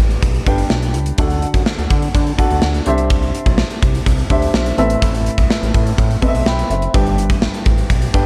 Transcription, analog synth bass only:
0.00 A1
0.23 B1
0.47 G1
0.71 B1
0.94 C#2
1.18 D2
1.54 F#2
1.78 D2
1.90 D3
2.15 D3
2.51 D2
2.63 D2
2.87 C2
3.46 B1
3.82 C2
4.06 C2
4.30 D2
4.54 B1
4.78 A1
5.02 A1
5.38 C2
5.62 A1
5.75 A2
5.98 A2
6.34 B1
6.46 B1
6.70 F#1
6.95 G1
7.30 A1
7.66 A1
7.90 B1
8.14 G1

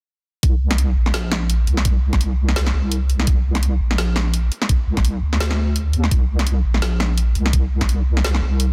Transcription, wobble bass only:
0.43 C2
0.96 A#1
1.67 C2
2.74 C2
3.27 C2
3.80 A#1
4.87 C2
5.23 D2
5.93 D#2
6.11 C2
6.65 A#1
7.36 C2
8.42 C2

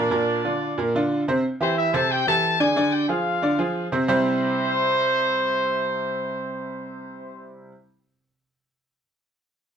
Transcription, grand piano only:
0.11 A#2 A#3 A#4
0.44 D3 D4 F4
0.78 A#2 A#3 A#4
0.95 D3 D4 F4
1.28 C3 C4 C5
1.61 E3 E4 G4
1.94 C3 C4 C5
2.27 E3 E4 G4
2.60 D3 D4 D5
2.76 D3 D4 D5
3.09 F3 F4 G#4
3.42 D3 D4 D5
3.58 F3 F4 G#4
3.92 C3 C4 C5
4.08 C3 G3 C4 E4 G4 C5

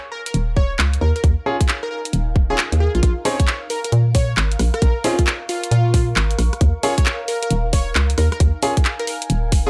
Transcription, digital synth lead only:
0.12 A#4
0.26 A#4
0.56 C#5
1.01 A#4
1.16 A#4
1.83 A#4
1.91 A#4
2.50 G#4
2.80 G#4
2.95 F4
3.03 F4
3.25 C#5
3.70 A#4
3.85 A#4
4.15 C#5
4.74 A#4
5.04 F4
5.49 F4
5.71 F4
6.83 C#5
7.28 A#4
7.43 A#4
7.73 C#5
8.18 A#4
8.32 A#4
8.99 A#4
9.07 A#4

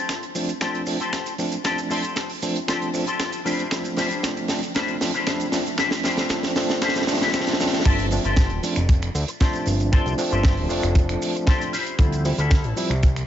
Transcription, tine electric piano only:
0.35 F3 A3 C4 D4
0.61 F3 A3 C4 D4
0.87 F3 A3 C4 D4
1.38 F3 A3 C4 D4
1.64 F3 A3 C4 D4
1.90 F3 A3 C4 D4
2.42 F3 A3 C4 D4
2.68 F3 A3 C4 D4
2.93 F3 A3 C4 D4
3.45 F3 A3 C4 D4
3.71 F3 A3 C4 D4
3.97 F3 A3 C4 D4
4.23 F3 A3 C4 D4
4.49 F3 A3 C4 D4
4.75 F3 A3 C4 D4
5.00 F3 A3 C4 D4
5.27 F3 A3 C4 D4
5.52 F3 A3 C4 D4
5.78 F3 A3 C4 D4
6.04 F3 A3 C4 D4
6.30 F3 A3 C4 D4
6.56 F3 A3 C4 D4
6.82 F3 A3 C4 D4
7.07 F3 A3 C4 D4
7.33 F3 A3 C4 D4
7.59 F3 A3 C4 D4
7.85 F3 A3 D4
8.11 F3 A3 C4 D4
8.63 F3 A3 C4 D4
9.40 F3 A3 C4 D4
9.92 F3 A3 C4 D4
10.18 F3 A3 C4 D4
10.69 F3 A3 C4 D4
11.99 F3 G3 C4 E4
12.25 F3 G3 C4 E4
12.76 F3 G3 C4 E4

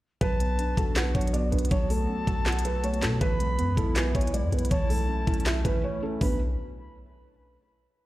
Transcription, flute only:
0.21 A5
0.96 F#5
1.15 F#5
1.71 A5
3.21 B5
3.96 G#5
4.15 G#5
4.71 A5
6.21 B5

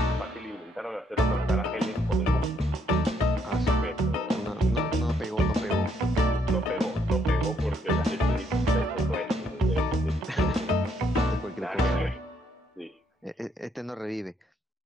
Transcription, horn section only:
1.18 F#4 A4 D5
3.68 F#4 A4 D5
6.17 F#4 A4 D5
8.67 F#4 A4 D5
11.16 A3 F#4 D5
11.79 A3 F#4 D5

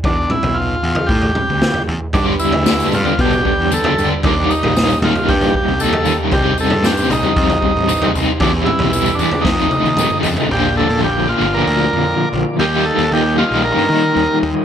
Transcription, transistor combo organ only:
0.05 D4
0.31 E4
0.54 F4
1.07 G4
2.14 D4
2.40 E4
2.94 F4
3.21 G4
3.46 G4
3.74 A4
4.25 D4
4.50 D#4
5.03 F4
5.29 G4
5.56 G4
5.81 A4
6.33 G4
6.61 A4
6.86 G4
7.11 D#4
8.41 D4
8.65 E4
8.90 E4
9.15 D4
9.42 D#4
10.52 G4
10.77 A4
11.04 G4
11.29 F4
11.54 A#4
12.59 G4
12.85 A4
13.13 G4
13.38 F4
13.65 A#4

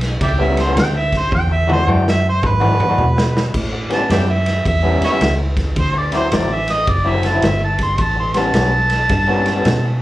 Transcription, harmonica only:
0.23 D5 E5 G5
0.42 E5
0.60 C5
0.79 G5
0.97 E5
1.17 C5
1.35 G5
1.53 E5
1.72 C5
1.91 G5
2.09 E5
2.29 C5
2.46 B4
3.94 A5
4.12 D5 E5 G5
4.31 E5
4.67 E5
5.05 B4 C#5 E5
5.79 C5
5.98 D5
6.16 C5
6.34 D5
6.53 E5
6.71 D#5
6.89 D5
7.08 E5
7.27 A5
7.45 E5
7.64 A5
7.83 C6
8.02 A5
8.19 C6
8.38 A5

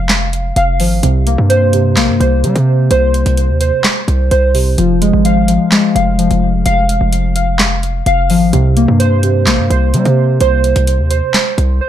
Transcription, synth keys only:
Already playing: F5
0.57 F5
0.80 F3
1.03 C3
1.27 A#3
1.49 C5
1.73 C3
1.97 A#3
2.21 C5
2.43 C3
2.91 C5
3.61 C5
4.31 C5
4.54 C3
4.78 F3
5.01 G#3
5.25 F5
5.49 F3
5.72 G#3
5.95 F5
6.18 F3
6.66 F5
7.36 F5
8.07 F5
8.30 F3
8.53 C3
8.77 A#3
8.99 C5
9.23 C3
9.47 A#3
9.71 C5
9.93 C3
10.41 C5
11.11 C5
11.81 C5

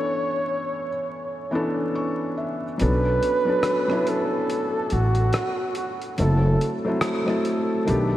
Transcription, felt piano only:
Already playing: E3 B3 C#4 D4 A4
1.51 E3 B3 C#4 D4
1.55 A4
1.95 C#6
2.37 E5
2.78 F#3 B3 C#4 D4
2.82 A4
3.45 F#3 B3 C#4 D4
3.49 A4
3.88 F#3 B3 C#4 D4
3.92 E4
6.18 F#3 A3 C4 E4
6.22 A4
6.85 F#3 A3 C4 E4
6.89 A4
7.25 F#3 A3 C4 E4
7.29 A4
7.85 D#3 A3 B3 D4
7.89 G4

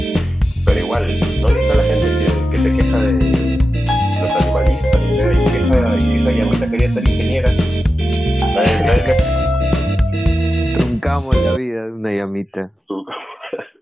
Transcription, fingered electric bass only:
0.15 F1
0.56 F1
0.95 F1
1.36 C2
1.74 A1
2.01 D#2
2.28 D2
2.54 C2
2.80 C2
3.21 C2
3.60 A#1
4.01 G2
4.27 muted fingered electric bass stroke
4.40 C2
4.81 C2
4.93 A#1
5.19 A#1
5.60 F2
5.99 D2
6.40 A#1
6.67 muted fingered electric bass stroke
6.79 A#2
7.05 F1
7.46 F1
7.86 D#2
8.26 C2
8.65 F1
9.06 F1
9.19 C2
9.45 C2
9.87 G2
10.26 E2
10.66 C2
10.93 muted fingered electric bass stroke
11.06 E2
11.32 F2

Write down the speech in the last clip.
Pero igual, ¿dónde está la gente que, que se queja de los animalistas? O sea, y si esa, y si esa llamita quería ser ingeniera, nadie, nadie le Truncamos la vida de una llamita.